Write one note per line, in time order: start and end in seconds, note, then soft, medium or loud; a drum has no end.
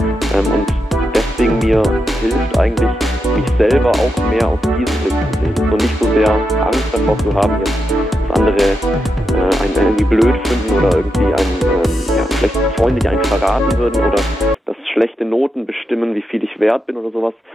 0.00 0.15 A1 loud
0.00 0.10 A3 medium
0.00 0.10 D4 medium
0.00 0.10 E4 medium
0.00 0.10 A4 medium
0.22 0.46 A1 medium
0.22 snare loud
0.22 closed hi-hat medium
0.45 0.61 F#1 medium
0.45 0.57 A3 medium
0.45 0.57 D4 medium
0.45 0.57 E4 medium
0.45 0.57 A4 medium
0.45 closed hi-hat medium
0.68 0.85 E1 loud
0.68 kick loud
0.68 closed hi-hat medium
0.91 1.08 E1 loud
0.91 1.03 B3 medium
0.91 1.03 E4 medium
0.91 1.03 G4 medium
0.91 1.03 B4 medium
0.91 kick medium
0.91 closed hi-hat medium
1.15 1.31 E1 loud
1.15 snare loud
1.15 closed hi-hat medium
1.38 1.54 F#1 medium
1.38 1.50 B3 medium
1.38 1.50 E4 medium
1.38 1.50 G4 medium
1.38 1.50 A4 medium
1.38 closed hi-hat medium
1.50 mid tom medium
1.61 1.77 E1 loud
1.61 kick medium
1.61 closed hi-hat medium
1.73 mid tom loud
1.84 2.01 E1 loud
1.84 1.96 B3 medium
1.84 1.96 E4 medium
1.84 1.96 G4 medium
1.84 1.96 B4 medium
1.84 kick medium
1.84 closed hi-hat medium
2.07 2.24 E1 medium
2.07 snare loud
2.07 closed hi-hat medium
2.31 2.47 A1 medium
2.31 2.43 B3 medium
2.31 2.43 E4 medium
2.31 2.43 G4 medium
2.31 2.43 B4 medium
2.31 closed hi-hat medium
2.54 2.71 B1 loud
2.54 kick loud
2.54 closed hi-hat medium
2.77 2.94 B1 loud
2.77 2.89 B3 medium
2.77 2.89 D4 medium
2.77 2.89 F#4 medium
2.77 2.89 B4 medium
2.77 kick medium
2.77 closed hi-hat medium
3.01 3.17 B1 loud
3.01 snare loud
3.01 closed hi-hat medium
3.24 3.40 A1 medium
3.24 3.36 B3 medium
3.24 3.36 D4 medium
3.24 3.36 F#4 medium
3.24 3.36 B4 medium
3.24 closed hi-hat medium
3.36 mid tom medium
3.47 3.64 B1 loud
3.47 kick medium
3.47 closed hi-hat medium
3.70 3.87 B1 medium
3.70 3.83 B3 medium
3.70 3.82 D4 medium
3.70 3.83 F#4 medium
3.70 3.83 B4 medium
3.70 kick medium
3.70 closed hi-hat medium
3.70 mid tom loud
3.94 4.10 B1 loud
3.94 snare loud
3.94 closed hi-hat medium
4.17 4.33 C#2 medium
4.17 4.29 B3 medium
4.17 4.29 D4 medium
4.17 4.29 F#4 medium
4.17 4.29 B4 medium
4.17 kick medium
4.17 closed hi-hat medium
4.40 4.57 D2 loud
4.40 kick loud
4.40 closed hi-hat medium
4.63 4.80 D2 loud
4.63 4.75 A3 medium
4.63 4.75 D4 medium
4.63 4.75 F#4 medium
4.63 4.75 A4 medium
4.63 kick medium
4.63 closed hi-hat medium
4.87 5.03 D2 loud
4.87 snare loud
4.87 closed hi-hat medium
5.10 5.26 C#2 loud
5.10 5.22 A3 medium
5.10 5.22 D4 medium
5.10 5.22 F#4 medium
5.10 5.22 A4 loud
5.10 closed hi-hat medium
5.22 mid tom medium
5.33 5.50 D2 loud
5.33 kick medium
5.33 closed hi-hat medium
5.45 mid tom medium
5.56 5.73 D2 loud
5.56 5.68 A3 medium
5.56 5.68 D4 medium
5.56 5.68 F#4 medium
5.56 5.68 A4 medium
5.56 kick medium
5.56 closed hi-hat medium
5.80 5.96 D2 loud
5.80 snare loud
5.80 closed hi-hat medium
6.03 6.36 A1 loud
6.03 6.40 A3 medium
6.03 6.40 D4 medium
6.03 6.40 E4 medium
6.03 6.40 A4 loud
6.03 closed hi-hat medium
6.26 kick loud
6.26 closed hi-hat medium
6.50 6.66 A1 loud
6.50 6.61 A3 medium
6.50 6.61 D4 medium
6.50 6.61 E4 medium
6.50 6.61 A4 medium
6.50 closed hi-hat medium
6.73 6.89 A1 loud
6.73 snare loud
6.73 closed hi-hat medium
6.96 7.12 A1 loud
6.96 7.08 A3 medium
6.96 7.08 D4 medium
6.96 7.08 E4 medium
6.96 7.08 A4 medium
6.96 closed hi-hat medium
7.07 mid tom medium
7.19 7.36 A1 loud
7.19 kick medium
7.19 closed hi-hat medium
7.31 mid tom medium
7.43 7.59 A1 loud
7.43 7.54 A3 medium
7.43 7.54 D4 medium
7.43 7.55 E4 medium
7.43 7.54 A4 medium
7.43 kick medium
7.43 closed hi-hat medium
7.66 7.91 A1 medium
7.66 snare loud
7.66 closed hi-hat medium
7.89 8.06 F#1 medium
7.89 8.01 A3 medium
7.89 8.01 D4 medium
7.89 8.01 E4 medium
7.89 8.01 A4 loud
7.89 closed hi-hat medium
8.12 8.29 E1 loud
8.12 kick loud
8.12 closed hi-hat medium
8.36 8.52 E1 loud
8.36 8.47 B3 medium
8.36 8.47 E4 medium
8.36 8.48 G4 medium
8.36 8.47 B4 medium
8.36 kick medium
8.36 closed hi-hat medium
8.59 8.75 E1 loud
8.59 snare loud
8.59 closed hi-hat medium
8.82 8.99 F#1 medium
8.82 8.94 B3 medium
8.82 8.94 E4 medium
8.82 8.94 G4 medium
8.82 8.94 B4 medium
8.82 closed hi-hat medium
8.94 mid tom medium
9.05 9.22 E1 loud
9.05 kick medium
9.05 closed hi-hat medium
9.17 mid tom medium
9.29 9.45 E1 loud
9.29 9.41 B3 medium
9.29 9.40 E4 medium
9.29 9.40 G4 medium
9.29 9.41 B4 medium
9.29 kick medium
9.29 closed hi-hat medium
9.52 9.68 E1 loud
9.52 snare loud
9.52 closed hi-hat medium
9.75 9.92 A1 medium
9.75 9.87 B3 medium
9.75 9.87 E4 medium
9.75 9.87 G4 medium
9.75 9.87 B4 loud
9.75 closed hi-hat medium
9.98 10.15 B1 loud
9.98 kick loud
9.98 closed hi-hat medium
10.22 10.38 B1 loud
10.22 10.34 B3 medium
10.22 10.34 D4 medium
10.22 10.33 F#4 medium
10.22 10.34 B4 medium
10.22 kick medium
10.22 closed hi-hat medium
10.45 10.61 B1 loud
10.45 snare loud
10.45 closed hi-hat medium
10.68 10.93 A1 medium
10.68 10.80 B3 medium
10.68 10.80 D4 medium
10.68 10.80 F#4 medium
10.68 10.80 B4 loud
10.68 closed hi-hat medium
10.80 mid tom medium
10.92 11.08 B1 loud
10.92 kick medium
10.92 closed hi-hat medium
11.15 11.31 B1 loud
11.15 11.27 B3 medium
11.15 11.27 D4 medium
11.15 11.27 F#4 medium
11.15 11.27 B4 medium
11.15 kick medium
11.15 closed hi-hat medium
11.15 mid tom loud
11.38 11.54 B1 loud
11.38 snare loud
11.38 closed hi-hat medium
11.61 11.78 G1 medium
11.61 11.73 B3 medium
11.61 11.73 D4 medium
11.61 11.73 F#4 medium
11.61 11.73 B4 medium
11.61 kick loud
11.61 closed hi-hat medium
11.84 12.01 A1 loud
11.84 kick loud
11.84 closed hi-hat medium
11.84 crash medium
12.08 12.24 A1 medium
12.08 12.20 C#4 medium
12.08 12.20 E4 medium
12.08 12.20 A4 medium
12.08 12.20 C#5 medium
12.08 closed hi-hat medium
12.31 12.47 A1 loud
12.31 snare loud
12.31 closed hi-hat medium
12.54 12.70 G1 medium
12.54 12.66 C#4 medium
12.54 12.66 E4 medium
12.54 12.66 A4 medium
12.54 12.66 C#5 medium
12.54 closed hi-hat medium
12.78 12.94 A1 loud
12.78 kick medium
12.78 closed hi-hat medium
12.90 mid tom medium
13.01 13.17 A1 loud
13.01 13.07 A4 medium
13.01 13.07 C#5 medium
13.01 kick medium
13.01 closed hi-hat medium
13.12 13.24 C#4 medium
13.12 13.24 E4 medium
13.12 13.24 A4 medium
13.12 13.24 E5 medium
13.24 13.40 A1 loud
13.24 snare loud
13.24 closed hi-hat medium
13.47 13.72 G1 loud
13.47 13.53 A4 medium
13.47 13.53 C#5 loud
13.47 closed hi-hat medium
13.59 13.71 C#4 medium
13.59 13.71 E4 medium
13.59 13.71 A4 medium
13.59 13.71 C#5 medium
13.71 13.87 A1 loud
13.71 kick loud
13.71 closed hi-hat medium
13.94 14.10 A1 medium
13.94 14.06 C#4 medium
13.94 14.06 E4 medium
13.94 14.06 A4 medium
13.94 14.06 C#5 loud
13.94 closed hi-hat medium
14.17 14.33 A1 loud
14.17 snare loud
14.17 closed hi-hat medium
14.40 14.54 G1 medium
14.40 14.52 C#4 medium
14.40 14.52 E4 medium
14.40 14.52 A4 medium
14.40 14.52 C#5 medium
14.40 closed hi-hat medium